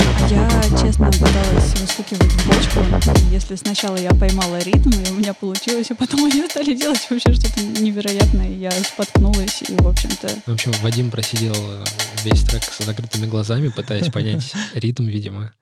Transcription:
Already playing: B1
0.00 snare, closed hi-hat
0.18 closed hi-hat
0.49 cross-stick, closed hi-hat
0.62 B1, closed hi-hat
0.94 C#2
1.12 closed hi-hat
1.26 snare, closed hi-hat
1.44 F#1, closed hi-hat
1.58 kick
1.76 closed hi-hat
1.89 closed hi-hat
2.07 closed hi-hat
2.14 closed hi-hat
2.21 kick, cross-stick, closed hi-hat
2.30 closed hi-hat
2.38 F#1, snare, closed hi-hat
2.52 snare, closed hi-hat
2.70 F#1, closed hi-hat
2.83 cross-stick
3.02 C#2, closed hi-hat
3.15 kick, closed hi-hat
3.65 closed hi-hat
3.78 closed hi-hat
3.97 closed hi-hat
4.10 kick
4.29 closed hi-hat
4.41 closed hi-hat
4.60 closed hi-hat
4.73 kick
4.92 closed hi-hat
5.05 closed hi-hat
5.23 closed hi-hat
5.55 closed hi-hat
5.68 closed hi-hat
6.18 closed hi-hat
6.31 closed hi-hat
6.50 closed hi-hat
6.81 closed hi-hat
6.95 closed hi-hat
7.26 kick
7.44 closed hi-hat
7.57 closed hi-hat
7.75 closed hi-hat
8.08 closed hi-hat
8.20 kick, closed hi-hat
8.71 closed hi-hat
8.74 closed hi-hat
8.77 closed hi-hat
8.81 closed hi-hat
8.84 closed hi-hat
9.02 closed hi-hat
9.15 kick
9.34 closed hi-hat
9.48 closed hi-hat
9.65 closed hi-hat
9.79 kick
9.97 closed hi-hat
10.10 closed hi-hat
10.28 closed hi-hat
10.58 closed hi-hat
10.73 closed hi-hat
10.92 closed hi-hat
11.23 closed hi-hat
11.36 closed hi-hat
11.54 closed hi-hat
11.86 closed hi-hat
11.99 closed hi-hat
12.17 closed hi-hat
12.31 kick
12.49 closed hi-hat
12.62 closed hi-hat
12.81 closed hi-hat
13.13 closed hi-hat

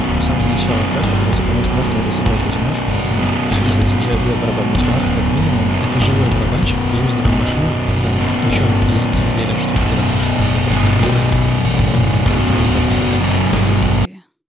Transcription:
Already playing: B1 F#2 B2
0.09 D1
0.39 F#1, crash
0.69 B1 F#2 B2
1.01 G1, snare, crash
1.33 E1, kick
1.64 B0, kick, crash
2.24 B0 B1 F#2 B2, kick, crash
2.87 F#1, crash
3.18 B1 F#2 B2
3.50 G1, snare, crash
3.82 kick
4.12 B1, kick, crash
4.75 B0 B1 F#2 B2, kick, crash
5.06 D1
5.36 F#1, crash
5.68 B1 F#2 B2
6.00 G1, snare, crash
6.31 E1, kick
6.62 B0, kick, crash
7.24 B0 B1 F#2 B2, kick, crash
7.88 F#1, crash
8.18 B1 F#2 B2
8.49 G1, snare, crash
8.82 kick
9.13 B1, kick, crash
9.75 B0 B1 F#2 B2, kick, crash
10.08 crash
10.39 F#1, crash
10.69 G1 B1 F#2 B2, crash
11.00 B1, snare, crash
11.32 kick, crash
11.64 A1, crash
11.79 kick
11.95 F#1, kick, crash
12.25 B0 B1 F#2 B2, kick, crash
12.57 D1, crash
12.89 F#1, crash
13.20 B1 F#2 B2, crash
13.51 G1, snare, crash
13.82 kick, crash

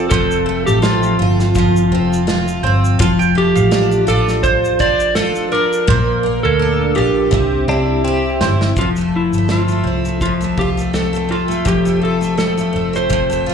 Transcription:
Already playing: F3 A3 C4 F4
0.10 F1 F2 A4 C5, kick, shaker
0.31 shaker
0.46 A3
0.66 A1 G4 A4, shaker
0.82 C4 F4, snare, shaker
1.03 shaker
1.19 G1 F4
1.40 snare, shaker
1.55 F3, kick, shaker
1.76 shaker
1.91 F1 C4
2.13 shaker
2.27 F4, snare, shaker
2.48 shaker
2.63 G1 C4 C5
2.85 shaker
2.99 F1 F3 F4, kick, shaker
3.19 G5, shaker
3.35 A3 G4
3.55 A1 F5, shaker
3.71 D4, snare, shaker
3.92 shaker
4.07 A1 F4 A4 D5, shaker
4.28 snare, shaker
4.43 C5, kick, shaker
4.65 shaker
4.79 F1 D4 C5 D5, kick, shaker
5.00 shaker
5.15 F4 A4, snare, shaker
5.35 shaker
5.52 D4 A#4 D5
5.73 shaker
5.87 A#1 A#2 C5, kick
6.23 A#3
6.43 D2 A#3 A4
6.59 D4
6.95 A#1 F4 G4
7.31 C2 C3, kick
7.68 C2 D4 E4
8.04 C4 G4
8.41 G1 E4 C5, snare
8.61 snare
8.77 F1 F2 F4, kick, shaker
8.96 A3, shaker
9.16 E4
9.33 G1 A3, shaker
9.49 C4 F4, snare, shaker
9.68 A3, shaker
9.84 C2 C4
10.05 A3, shaker
10.21 F2 F4, kick, shaker
10.41 A3, shaker
10.57 C2 F4 G4, kick
10.77 A3, shaker
10.93 C4 A4, snare, shaker
11.13 A3, shaker
11.29 C4 F4
11.48 A3, shaker
11.65 F1 F2 G4, kick, shaker
11.85 A3, shaker
12.02 F4 A4
12.21 A3, shaker
12.37 C4 A4, snare, shaker
12.57 A3, shaker
12.73 F1 C4
12.93 A3 C5, shaker
13.10 F1 F2, kick, shaker
13.30 A3, shaker
13.46 F4

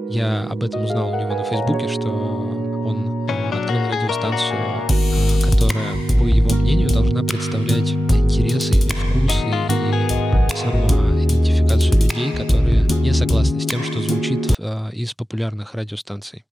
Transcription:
Already playing: G#3 D#4 F#4 A#4 B4
0.73 F#4 D#5
0.90 G#4 F5
1.13 A#4 F#5
1.30 B4 G#5
1.53 C#5 A#5
1.66 A#2 A#3 D4
1.71 F#4 G#4 C#5
3.29 E3 C#4
3.52 F#3 D4
3.69 A#3 F#4
3.92 G#4
4.09 D4 A#4 E5 C#6
4.32 A#3 F#4 D5 A#5
4.50 G#5
4.73 A#4 F#5
4.88 G#1 G#2 D#3 B3 F#4 A#4, kick, closed hi-hat, crash
5.29 closed hi-hat
5.41 closed hi-hat
5.52 kick, closed hi-hat
5.61 closed hi-hat
5.69 finger snap, closed hi-hat
5.93 A#1
6.09 A#1, kick, closed hi-hat
6.32 kick
6.48 G#1 G#2 D#3 B3 F#4 A#4, closed hi-hat
6.89 A#1, closed hi-hat
7.29 finger snap, closed hi-hat
7.68 G#2 D#3 B3 F#4, closed hi-hat
7.72 A#4
8.08 G#1 G#2 D#3 B3 F#4 G#4, kick, closed hi-hat
8.49 closed hi-hat
8.61 closed hi-hat
8.72 F#1, kick, closed hi-hat
8.81 closed hi-hat
8.89 finger snap, closed hi-hat
9.29 F#3 D#4, closed hi-hat
9.53 G#3 F4
9.68 G#2 D#3 A#3 B3 F#4, closed hi-hat
9.72 A#4
9.93 B3 G#4
10.09 B1 F#4 D#5, closed hi-hat
10.33 B1 A#4 F#5, kick
10.49 G#4 F5, finger snap, closed hi-hat
10.73 G#1 F#4 D#5
10.88 D#2 D#3 A#3 C#4 F4 F#4 G#4, kick, closed hi-hat
11.29 closed hi-hat
11.69 closed hi-hat
11.81 closed hi-hat
11.92 kick, closed hi-hat
12.01 closed hi-hat
12.09 finger snap, closed hi-hat
12.33 C#2
12.49 C#2, kick, closed hi-hat
12.72 kick
12.88 D#2 D#3 A#3 C#4 F4 F#4 G#4, closed hi-hat
13.29 C#2, closed hi-hat
13.69 finger snap, closed hi-hat
14.08 D#3 A#3 C#4 F4 F#4 G#4, closed hi-hat
14.48 A#1 A#2 F3 C#4 G#4, kick, closed hi-hat

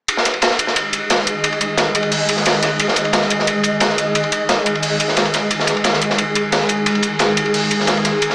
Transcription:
0.08 D#3 G#3 G#4 D#5, closed hi-hat, ride
0.17 snare
0.25 snare, closed hi-hat, ride
0.34 ride
0.42 snare, closed hi-hat, ride
0.51 snare
0.59 closed hi-hat, ride
0.67 snare
0.76 closed hi-hat, ride
0.93 closed hi-hat, ride
1.10 snare, closed hi-hat, ride
1.19 snare
1.27 closed hi-hat, ride
1.44 closed hi-hat, ride
1.52 ride
1.61 closed hi-hat, ride
1.77 snare, closed hi-hat, ride
1.95 closed hi-hat, ride
2.03 ride
2.12 closed hi-hat, open hi-hat
2.29 closed hi-hat, ride
2.37 snare
2.46 snare, closed hi-hat, ride
2.54 ride
2.63 snare, closed hi-hat, ride
2.80 closed hi-hat, ride
2.88 snare
2.96 snare, closed hi-hat, ride
3.05 ride
3.13 snare, closed hi-hat, ride
3.21 snare
3.30 closed hi-hat, ride
3.39 snare
3.47 closed hi-hat, ride
3.63 closed hi-hat, ride
3.80 snare, closed hi-hat, ride
3.89 snare
3.98 closed hi-hat, ride
4.15 closed hi-hat, ride
4.24 ride
4.32 closed hi-hat, ride
4.49 snare, closed hi-hat, ride
4.66 closed hi-hat, ride
4.75 ride
4.82 closed hi-hat, open hi-hat
5.00 closed hi-hat, ride
5.08 snare
5.17 snare, closed hi-hat, ride
5.25 ride
5.34 snare, closed hi-hat, ride
5.51 G#4, closed hi-hat, ride
5.59 snare
5.67 snare, closed hi-hat, ride
5.77 ride
5.84 snare, closed hi-hat, ride
5.93 snare
6.02 closed hi-hat, ride
6.10 snare
6.18 closed hi-hat, ride
6.35 closed hi-hat, ride
6.52 snare, closed hi-hat, ride
6.60 snare
6.69 closed hi-hat, ride
6.86 closed hi-hat, ride
6.95 ride
7.03 closed hi-hat, ride
7.19 snare, closed hi-hat, ride
7.37 closed hi-hat, ride
7.46 ride
7.54 closed hi-hat, open hi-hat
7.71 closed hi-hat, ride
7.80 snare
7.87 snare, closed hi-hat, ride
7.97 ride
8.04 snare, closed hi-hat, ride
8.22 closed hi-hat, ride
8.30 snare

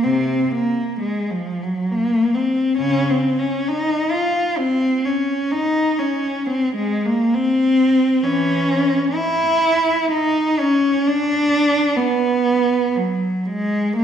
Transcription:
0.03 C3 C4
0.51 A#3
0.99 G#3
1.31 F3
1.62 F#3
1.92 A#3
2.35 C4
2.78 C#3 C#4
3.10 C4
3.40 C#4
3.68 D#4
4.11 F4
4.58 C4
5.05 C#4
5.51 D#4
5.98 C#4
6.46 C4
6.75 G#3
7.06 A#3
7.34 C4
8.23 E3 C#4
9.15 E4
10.11 D#4
10.60 C#4
11.07 D4
11.96 B3
12.96 F#3
13.46 G#3
13.96 A#3

